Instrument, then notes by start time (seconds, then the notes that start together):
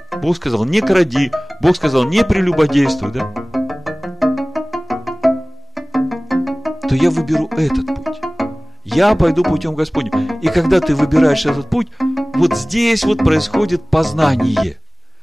harpsichord
Already playing: D5
0.12 F3 C5
0.82 C3
1.16 D3 D5
1.33 D#5
1.50 F5
1.67 D5
1.83 D#3 C5
2.02 A#4
2.18 G3 D#5
2.35 F3
2.53 D#3
2.69 C#3
2.85 C3 A#4
3.03 A#2
3.20 G#2 C5
3.36 A#2
3.54 C3
3.70 D3
3.87 D#3 D5
4.04 F3
4.22 D#3 C4 D#5
4.38 C#4
4.56 D#4
4.74 F4
4.90 A#2 F#4
5.07 F4
5.24 C3 E4 E5
5.77 D4
5.95 D3 C4
6.11 A#3
6.31 F3 C4 A5
6.47 C#4
6.66 D#4
6.83 C#4
7.00 C4
7.17 A#3
7.34 A3
7.52 A#3
7.70 C4
7.88 C#4
8.06 D#4
8.23 F4
8.40 A#2 C#4 F5
8.92 A#3
9.09 F2 C4
9.27 C#4
9.45 F#2 D#4 F#5
9.95 C#4
10.13 G#2 C4
10.29 A#3
10.47 A2 A3 F5
10.64 C4
10.82 D#4
10.99 A#2 C#4
11.16 C3 C4
11.32 A3
11.48 A#2 A#3 C#5
12.00 C4
12.17 C#4
12.34 C4
12.51 G#2 F4 C5
13.03 F2
13.19 G2 C4
13.37 G#2
13.54 A#2 C#4 A#4
14.04 G#2
14.22 G2 D#4
14.40 F2
14.57 E2 E4 C5